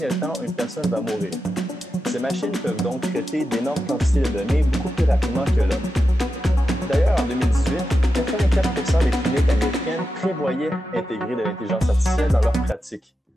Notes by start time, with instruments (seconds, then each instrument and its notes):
0.11 analog synth bass B1, synth arpeggio sound F#3, snare, shaker
0.23 synth arpeggio sound D4, shaker
0.35 closed hi-hat, shaker
0.47 synth arpeggio sound F#3, shaker
0.59 synth arpeggio sound B3, snare, shaker
0.72 shaker
0.84 synth arpeggio sound F#3, closed hi-hat, low conga, shaker
0.96 synth arpeggio sound D4, shaker
1.08 snare, shaker
1.21 synth arpeggio sound F#3, shaker
1.32 synth arpeggio sound B3, closed hi-hat, shaker
1.45 low conga, shaker
1.57 synth arpeggio sound F#3, snare, shaker
1.69 synth arpeggio sound D4, shaker
1.81 closed hi-hat, shaker
1.94 synth arpeggio sound F#3, shaker
2.06 analog synth bass B1, synth arpeggio sound B3, snare, shaker
2.18 shaker
2.30 synth arpeggio sound F#3, closed hi-hat, shaker
2.43 synth arpeggio sound D4, shaker
2.54 snare, shaker
2.67 synth arpeggio sound F#3, shaker
2.79 synth arpeggio sound B3, closed hi-hat, low conga, shaker
2.91 shaker
3.03 synth arpeggio sound F#3, snare, shaker
3.16 synth arpeggio sound D4, shaker
3.28 closed hi-hat, shaker
3.40 synth arpeggio sound F#3, shaker
3.52 synth arpeggio sound B3, snare, shaker
3.65 shaker
3.76 synth arpeggio sound F#3, closed hi-hat, low conga, shaker
3.89 synth arpeggio sound D4, closed hi-hat, shaker
4.01 analog synth bass A1, kick, snare, shaker
4.13 synth arpeggio sound F#3, shaker
4.25 synth arpeggio sound B3, snare, closed hi-hat, shaker
4.38 shaker
4.50 synth arpeggio sound F#3, kick, snare, shaker
4.62 synth arpeggio sound C#4, shaker
4.74 snare, closed hi-hat, low conga, shaker
4.87 synth arpeggio sound F#3, shaker
4.98 kick, snare, shaker
5.11 synth arpeggio sound F#3, shaker
5.23 synth arpeggio sound B3, snare, closed hi-hat, shaker
5.35 low conga, shaker
5.47 synth arpeggio sound F#3, kick, snare, shaker
5.60 synth arpeggio sound C#4, shaker
5.72 snare, closed hi-hat, shaker
5.84 synth arpeggio sound F#3, shaker
5.96 analog synth bass A1, kick, snare, shaker
6.08 synth arpeggio sound F#3, shaker
6.20 synth arpeggio sound B3, snare, closed hi-hat, shaker
6.33 shaker
6.45 synth arpeggio sound F#3, kick, snare, shaker
6.57 synth arpeggio sound C#4, shaker
6.69 snare, closed hi-hat, low conga, shaker
6.82 synth arpeggio sound F#3, shaker
6.94 kick, snare, shaker
7.06 synth arpeggio sound F#3, shaker
7.18 synth arpeggio sound B3, snare, closed hi-hat, shaker
7.30 shaker
7.42 synth arpeggio sound F#3, kick, snare, shaker
7.55 synth arpeggio sound C#4, shaker
7.67 snare, closed hi-hat, low conga, shaker
7.79 synth arpeggio sound F#3, closed hi-hat, shaker
7.91 kick, snare, shaker
8.04 synth arpeggio sound F#3, snare, shaker
8.15 synth arpeggio sound B3, snare, closed hi-hat, shaker
8.28 snare, shaker
8.40 kick, snare, shaker
8.52 synth arpeggio sound F#3, snare, shaker
8.64 synth arpeggio sound B3, snare, closed hi-hat, low conga, shaker
8.77 snare, shaker
8.89 kick, snare, shaker
9.01 synth arpeggio sound F#3, snare, shaker
9.13 synth arpeggio sound B3, snare, closed hi-hat, shaker
9.26 snare, low conga, shaker
9.37 kick, snare, shaker
9.50 synth arpeggio sound F#3, snare, shaker
9.62 synth arpeggio sound B3, snare, closed hi-hat, shaker
9.74 snare, shaker
9.99 synth arpeggio sound F#3
10.23 synth arpeggio sound F#3
10.47 synth arpeggio sound F#3
10.72 synth arpeggio sound F#3
10.96 synth arpeggio sound F#3
11.21 synth arpeggio sound F#3
11.45 synth arpeggio sound F#3
11.69 synth arpeggio sound F#3
11.81 analog synth bass B1, synth arpeggio sound B3, kick, crash, shaker
11.94 shaker
12.06 synth arpeggio sound F#3, closed hi-hat, shaker
12.18 synth arpeggio sound D4, shaker
12.30 kick, shaker
12.43 synth arpeggio sound F#3, closed hi-hat, shaker
12.54 synth arpeggio sound B3, closed hi-hat, low conga, shaker
12.67 shaker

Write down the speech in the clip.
de temps une personne va mourir. Ces machines peuvent donc traiter d'énormes quantités de données beaucoup plus rapidement que l'homme. D'ailleurs, en 2018, 84% des cliniques américaines prévoyaient intégrer de l'intelligence artificielle dans leurs pratiques.